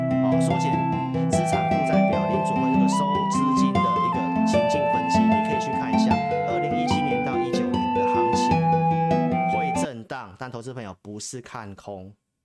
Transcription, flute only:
0.00 0.50 E5 medium
0.50 1.03 A5 medium
1.32 2.14 G5 medium
2.13 2.94 A5 medium
2.92 3.35 B5 medium
3.33 3.72 C6 medium
3.74 4.14 C6 medium
4.13 6.09 A5 medium
6.10 6.88 F5 medium
6.87 7.43 G5 medium
7.72 8.55 A5 medium
8.54 9.31 G#5 medium
9.31 9.76 G5 medium
9.75 9.85 A5 medium

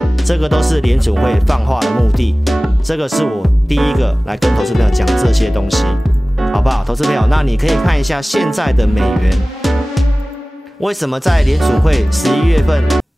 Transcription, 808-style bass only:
0.03 0.44 B1 medium
0.51 0.79 B1 medium
0.84 1.26 D2 loud
1.34 1.74 C#2 medium
2.14 2.56 D2 loud
2.64 2.77 B1 medium
3.45 3.87 A1 loud
3.95 4.22 A1 loud
4.42 4.57 B1 loud
4.75 5.17 B1 loud
5.25 5.65 A1 medium
5.73 6.01 A1 medium
6.06 6.48 F#1 loud
6.55 6.96 E1 medium
7.36 7.78 F#1 loud
7.86 7.99 F#1 medium
8.67 9.09 B1 loud
9.16 9.44 B1 loud
9.64 9.79 C#2 medium
11.27 11.70 D2 loud
11.77 12.18 C#2 medium
12.58 13.00 D2 loud

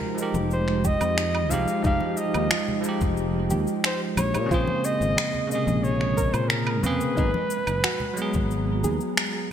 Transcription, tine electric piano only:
0.00 0.13 F3 medium
0.00 0.14 G#3 medium
0.00 0.15 D#4 medium
0.00 0.16 G4 loud
0.15 1.46 F3 medium
0.15 1.47 G#3 medium
0.19 1.48 D#4 medium
0.19 1.50 G4 medium
1.50 1.80 F3 medium
1.50 1.81 G#3 medium
1.50 1.81 D#4 medium
1.50 1.82 G4 loud
1.82 1.96 F3 medium
1.82 1.96 G#3 medium
1.82 1.97 D#4 medium
1.87 1.98 G4 medium
2.81 4.14 F3 medium
2.81 4.15 G#3 medium
2.86 4.17 D#4 medium
2.86 4.18 G4 loud
4.46 5.45 C#3 loud
4.46 5.46 A#3 medium
4.51 5.47 C4 medium
4.51 5.49 G#4 loud
5.47 6.79 C#3 medium
5.47 6.80 A#3 medium
5.52 6.81 C3 medium
5.52 6.83 G#4 medium
6.82 7.13 C#3 medium
6.82 7.14 A#3 medium
6.82 7.14 C4 medium
6.82 7.15 G#4 loud
7.15 7.29 F#3 medium
7.15 7.29 A#3 medium
7.15 7.30 B3 medium
7.15 7.31 G#4 medium
8.13 9.53 F#3 medium
8.13 9.53 G#3 medium
8.19 9.53 B3 medium
8.19 9.53 G#4 loud

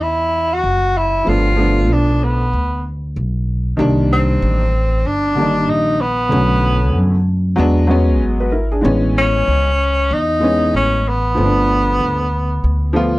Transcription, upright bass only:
0.00 0.60 E2 medium
0.64 1.23 F#1 medium
1.27 1.90 G1 medium
1.90 2.50 B1 medium
2.53 3.13 D2 medium
3.16 3.76 B1 medium
3.79 4.39 C2 loud
4.42 5.02 A1 medium
5.05 5.69 G1 medium
5.69 6.29 A#1 medium
6.32 6.95 B1 loud
6.95 7.55 F#2 loud
7.58 8.21 E2 medium
8.21 8.81 G#1 medium
8.85 9.44 A1 loud
9.48 10.08 C#2 medium
10.11 10.71 E2 medium
10.74 11.34 A1 medium
11.37 11.97 G1 medium
12.00 12.60 D2 medium
12.64 13.19 D2 medium

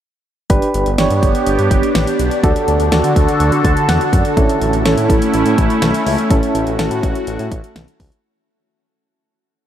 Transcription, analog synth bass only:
0.50 0.60 G1 loud
0.74 0.85 G1 loud
0.86 0.97 G1 loud
0.99 1.09 G1 medium
1.11 1.21 G2 loud
1.23 1.33 G1 loud
1.47 1.57 G1 loud
1.59 1.69 G2 loud
1.71 1.81 G1 loud
1.95 2.06 A1 medium
2.19 2.30 B1 medium
2.44 2.54 D2 loud
2.68 2.78 D2 loud
2.80 2.90 D2 loud
2.92 3.02 D2 loud
3.04 3.14 D3 loud
3.16 3.27 D2 loud
3.40 3.51 D2 medium
3.52 3.63 D3 loud
3.64 3.75 D2 loud
3.88 3.99 E2 loud
4.13 4.23 F#2 medium
4.37 4.47 A1 loud
4.61 4.71 A1 loud
4.73 4.83 A1 loud
4.85 4.96 A1 medium
4.97 5.08 A2 loud
5.10 5.20 A1 loud
5.34 5.44 A1 loud
5.46 5.56 A2 loud
5.58 5.68 A1 loud
5.82 5.93 B1 medium
6.06 6.17 C#2 medium
6.30 6.41 A1 loud
6.55 6.65 A1 loud
6.67 6.77 A1 loud
6.79 6.89 A1 medium
6.91 7.01 A2 loud
7.03 7.14 A1 loud
7.27 7.38 A1 loud
7.39 7.50 A2 loud
7.52 7.62 A1 loud
7.76 7.86 B1 medium
8.00 8.10 C#2 loud

